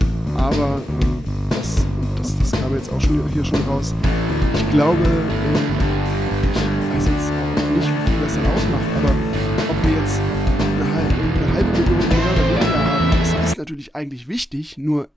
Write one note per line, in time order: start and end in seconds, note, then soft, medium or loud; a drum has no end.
0.01 0.24 A1 medium
0.01 kick loud
0.01 open hi-hat medium
0.26 0.37 D2 loud
0.26 open hi-hat soft
0.39 kick medium
0.51 0.74 G1 medium
0.51 snare loud
0.51 open hi-hat medium
0.77 open hi-hat medium
0.88 1.11 D2 medium
1.01 kick loud
1.01 open hi-hat medium
1.26 1.49 G1 medium
1.26 open hi-hat medium
1.51 snare loud
1.51 open hi-hat medium
1.64 1.75 A1 medium
1.77 2.22 G1 medium
1.77 kick medium
1.77 open hi-hat soft
2.02 open hi-hat medium
2.28 2.39 G1 medium
2.28 open hi-hat medium
2.40 kick medium
2.53 2.75 G1 medium
2.53 snare loud
2.53 open hi-hat medium
2.79 open hi-hat medium
2.91 3.02 C2 medium
3.03 3.26 D2 medium
3.03 kick loud
3.03 open hi-hat medium
3.28 3.51 F1 medium
3.28 open hi-hat medium
3.54 3.77 G1 medium
3.54 snare loud
3.54 open hi-hat medium
3.79 4.01 A1 medium
3.79 open hi-hat soft
4.03 4.26 A1 medium
4.03 4.78 A2 medium
4.03 4.79 E3 medium
4.03 4.79 A3 medium
4.03 kick medium
4.03 open hi-hat medium
4.29 4.40 D2 loud
4.29 open hi-hat soft
4.42 kick medium
4.54 4.77 G1 medium
4.54 snare loud
4.54 open hi-hat medium
4.80 5.80 A2 medium
4.80 5.80 E3 medium
4.80 5.79 A3 medium
4.80 open hi-hat medium
4.92 5.15 D2 medium
5.05 kick loud
5.05 open hi-hat medium
5.30 5.53 G1 medium
5.30 5.54 A2 medium
5.30 5.54 E3 medium
5.30 5.53 A3 medium
5.30 open hi-hat soft
5.55 5.79 A2 medium
5.55 5.80 E3 medium
5.55 5.80 A3 medium
5.55 snare loud
5.55 open hi-hat medium
5.69 5.79 G1 medium
5.79 6.25 G1 medium
5.79 6.54 G2 medium
5.79 6.55 D3 medium
5.79 6.55 G3 medium
5.79 kick medium
5.79 open hi-hat soft
6.05 open hi-hat medium
6.31 6.42 G1 medium
6.31 open hi-hat soft
6.43 kick medium
6.55 6.78 G1 medium
6.55 7.04 G2 medium
6.55 7.04 D3 medium
6.55 7.06 G3 medium
6.55 snare loud
6.55 open hi-hat medium
6.81 open hi-hat medium
6.94 7.05 E1 medium
7.05 7.51 D2 loud
7.05 7.80 D3 medium
7.05 7.81 A3 medium
7.05 7.80 D4 medium
7.05 kick loud
7.05 open hi-hat medium
7.32 open hi-hat medium
7.57 7.79 D2 medium
7.57 snare loud
7.57 open hi-hat medium
7.81 7.94 D3 medium
7.81 8.06 D3 medium
7.81 8.06 A3 medium
7.81 8.05 D4 medium
7.81 open hi-hat soft
8.06 8.30 A1 medium
8.06 8.81 A2 medium
8.06 8.82 E3 medium
8.06 8.81 A3 medium
8.06 kick medium
8.06 open hi-hat medium
8.32 8.44 D2 loud
8.32 open hi-hat soft
8.45 kick medium
8.57 8.80 G1 medium
8.57 snare medium
8.57 open hi-hat medium
8.82 9.84 A2 medium
8.82 9.83 E3 medium
8.82 9.82 A3 medium
8.82 open hi-hat medium
8.95 9.18 D2 medium
8.95 snare soft
9.07 kick loud
9.07 open hi-hat medium
9.33 9.56 G1 medium
9.33 9.56 A2 medium
9.33 9.58 E3 medium
9.33 9.57 A3 medium
9.33 open hi-hat medium
9.58 9.82 A2 medium
9.58 9.83 E3 medium
9.58 9.83 A3 medium
9.58 snare loud
9.58 open hi-hat medium
9.71 9.82 G1 medium
9.83 10.29 G1 loud
9.83 10.58 G2 medium
9.83 10.59 D3 medium
9.83 10.59 G3 medium
9.83 kick medium
9.83 open hi-hat soft
10.09 open hi-hat medium
10.34 10.46 G1 medium
10.34 open hi-hat soft
10.47 kick medium
10.59 10.82 G1 loud
10.59 11.09 G2 medium
10.59 11.09 D3 medium
10.59 11.10 G3 medium
10.59 snare medium
10.59 open hi-hat medium
10.85 open hi-hat medium
10.97 11.09 F1 medium
10.97 snare soft
11.09 11.55 E1 medium
11.09 11.84 E2 medium
11.09 11.85 B2 medium
11.09 11.84 E3 medium
11.09 kick loud
11.23 kick medium
11.36 kick medium
11.48 kick medium
11.61 11.83 E1 medium
11.61 kick medium
11.74 snare medium
11.85 11.98 G1 medium
11.85 12.10 E2 medium
11.85 12.10 B2 medium
11.85 12.09 E3 medium
11.85 kick medium
12.00 snare medium
12.11 12.56 A1 medium
12.11 12.61 A2 medium
12.11 12.62 E3 medium
12.11 12.39 A3 medium
12.11 12.38 C4 medium
12.11 13.54 E4 medium
12.11 12.36 E4 loud
12.11 13.54 A4 medium
12.11 13.54 C5 medium
12.11 12.57 C5 medium
12.11 kick loud
12.11 crash loud
12.11 cowbell medium
12.11 crash medium
12.36 12.63 A3 medium
12.36 12.63 C4 medium
12.36 12.64 E4 medium
12.36 kick medium
12.36 crash medium
12.56 12.62 F4 medium
12.56 12.61 D5 medium
12.61 12.73 A1 medium
12.61 13.12 A2 loud
12.61 13.10 E3 loud
12.61 12.88 A3 loud
12.61 12.87 C4 loud
12.61 12.86 E4 loud
12.61 12.85 E5 loud
12.61 snare loud
12.61 cowbell medium
12.61 crash medium
12.75 12.86 A1 medium
12.86 13.11 A3 medium
12.86 13.12 C4 medium
12.86 13.13 E4 medium
12.86 13.33 E5 medium
12.86 crash medium
13.00 13.34 E2 medium
13.11 13.54 A2 medium
13.11 13.39 E3 medium
13.11 13.37 A3 medium
13.11 13.37 C4 medium
13.11 13.37 E4 medium
13.11 kick loud
13.11 cowbell medium
13.11 crash medium
13.37 13.54 E2 loud
13.37 13.54 A2 medium
13.37 13.54 E3 medium
13.37 13.54 A3 medium
13.37 13.54 C4 medium
13.37 13.54 E4 medium
13.37 cowbell medium
13.37 crash medium